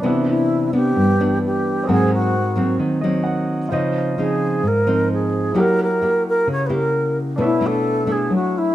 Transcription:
0.00 nylon-string guitar C3 E3 B3 D4, grand piano D4 B4
0.04 grand piano C4 E5, alto flute E4
0.29 alto flute E4
0.73 nylon-string guitar E3 B3 D4, alto flute G4
0.96 nylon-string guitar G2
1.20 nylon-string guitar E3 B3 D4
1.46 alto flute G4
1.83 grand piano C4 G#4 A#4
1.89 nylon-string guitar G#2 F#3 A#3 C4, alto flute G#4, grand piano F#5
2.14 alto flute F#4
2.56 nylon-string guitar F#3 A#3 C4
2.79 nylon-string guitar D#3
3.01 nylon-string guitar F#3 A#3 C4, grand piano D#5
3.24 grand piano F#5
3.69 nylon-string guitar C#3 F3 C4 D#4, grand piano F4 C5
3.73 grand piano D#5
4.18 nylon-string guitar F3 C4 D#4, alto flute G#4
4.63 nylon-string guitar G#2
4.67 alto flute A#4
4.87 nylon-string guitar F3 C4 D#4
5.13 alto flute G#4
5.52 nylon-string guitar F#3 A#3 E4 G4, grand piano E4 G4
5.56 grand piano A#4 F#5, alto flute A#4
5.83 alto flute A#4
6.01 nylon-string guitar A#3 E4 G4
6.29 alto flute A#4
6.47 nylon-string guitar C#3
6.52 alto flute C#5
6.66 nylon-string guitar A#3 E4, alto flute B4
6.70 nylon-string guitar G4, alto flute A#4
7.36 nylon-string guitar B2 A3 D4 E4, grand piano D4 A4 B4
7.41 alto flute E4, grand piano C#5 E5
7.61 nylon-string guitar A3 D4 E4
7.66 alto flute A4
8.07 nylon-string guitar A3 D4 E4
8.12 alto flute G#4
8.30 nylon-string guitar F#3
8.35 alto flute F#4
8.58 alto flute E4

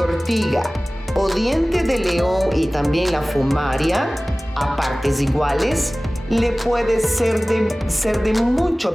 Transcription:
Already playing: 808-style bass E2, string section B2 E3 A4, felt piano B2 E3 A3 E4 A4, grand piano B4
0.20 closed hi-hat
0.25 closed hi-hat
0.31 closed hi-hat
0.36 closed hi-hat
0.42 string section A3, grand piano B4, closed hi-hat
0.64 grand piano D5, closed hi-hat
0.75 808-style bass E1, kick
0.86 closed hi-hat
1.08 808-style bass E1, grand piano C5, kick, closed hi-hat
1.30 grand piano B4, clap, closed hi-hat
1.52 808-style bass E1, kick, closed hi-hat
1.74 808-style bass E1, grand piano A4, kick, closed hi-hat
1.80 closed hi-hat
1.85 closed hi-hat
1.91 closed hi-hat
1.96 closed hi-hat, open hi-hat
2.04 808-style bass B1, clap, closed hi-hat
2.11 closed hi-hat
2.17 808-style bass A1, felt piano C3 G3 A3 E4 A4, string section C4 G4, grand piano E5, kick, closed hi-hat
2.41 grand piano D5, closed hi-hat
2.52 808-style bass A1, kick
2.63 closed hi-hat
2.85 808-style bass A1, grand piano C5, kick, closed hi-hat
3.06 clap, closed hi-hat
3.28 grand piano D5
3.51 808-style bass A1, grand piano C5, kick, closed hi-hat
3.73 closed hi-hat
3.78 closed hi-hat
3.84 closed hi-hat
3.89 closed hi-hat
3.94 808-style bass A2, grand piano C5, closed hi-hat
4.11 808-style bass A1
4.17 grand piano E5, closed hi-hat
4.28 808-style bass A1, kick
4.39 closed hi-hat
4.61 808-style bass A1, grand piano D5, kick, closed hi-hat
4.83 grand piano C5, clap, closed hi-hat
5.05 808-style bass A1, grand piano C5, kick, closed hi-hat
5.27 808-style bass A1, kick, closed hi-hat
5.49 grand piano B4, closed hi-hat
5.60 clap, closed hi-hat
5.70 808-style bass E1, felt piano B2 E3 A3 E4 A4, string section B2 E3 A4, grand piano D5, kick, closed hi-hat
5.93 grand piano C5, closed hi-hat
6.04 808-style bass E1, kick
6.16 closed hi-hat
6.37 808-style bass E1, grand piano B4, kick, closed hi-hat
6.59 clap, closed hi-hat
6.82 grand piano C5
7.04 808-style bass E2, grand piano B4, kick, closed hi-hat
7.26 closed hi-hat
7.31 closed hi-hat
7.37 closed hi-hat
7.42 closed hi-hat
7.48 string section A3, grand piano B4, closed hi-hat
7.70 grand piano D5, closed hi-hat
7.81 808-style bass E1, kick
7.92 closed hi-hat
8.14 808-style bass E1, grand piano C5, kick, closed hi-hat
8.36 grand piano B4, clap, closed hi-hat
8.58 808-style bass E1, kick, closed hi-hat

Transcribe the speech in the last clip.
ortiga o diente de león y también la fumaria a partes iguales le puede ser de, ser de mucho